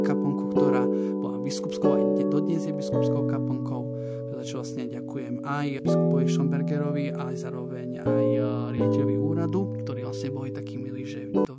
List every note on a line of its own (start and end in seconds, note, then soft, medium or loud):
0.00 0.38 G3 loud
0.00 0.38 D4 medium
0.00 0.38 F#4 medium
0.00 0.38 A4 medium
0.00 0.38 B4 loud
0.55 1.46 G3 medium
0.55 1.46 D4 medium
0.55 1.46 F#4 medium
0.55 1.47 A4 medium
0.55 1.47 B4 loud
1.83 2.61 G3 medium
1.83 2.61 D4 medium
1.83 2.62 F#4 medium
1.83 2.62 A4 medium
1.83 2.62 C#5 loud
2.92 5.82 B2 medium
2.92 5.82 B3 medium
2.92 5.83 D4 medium
2.92 5.83 A4 medium
2.92 5.83 C#5 medium
5.85 8.01 E3 medium
5.85 8.02 B3 medium
5.85 8.02 F#4 medium
5.85 8.03 G#4 medium
5.85 8.03 D5 medium
8.05 8.79 A#2 medium
8.05 8.79 A#3 medium
8.05 8.78 D4 medium
8.05 8.80 G#4 medium
8.05 8.80 C5 medium
8.78 11.31 A2 medium
8.78 11.31 A3 medium
8.78 11.32 D4 medium
8.78 11.32 G4 medium
8.78 11.32 B4 medium
11.34 11.45 G3 medium
11.34 11.45 D4 medium
11.34 11.45 F#4 medium
11.34 11.45 A4 medium
11.34 11.45 B4 medium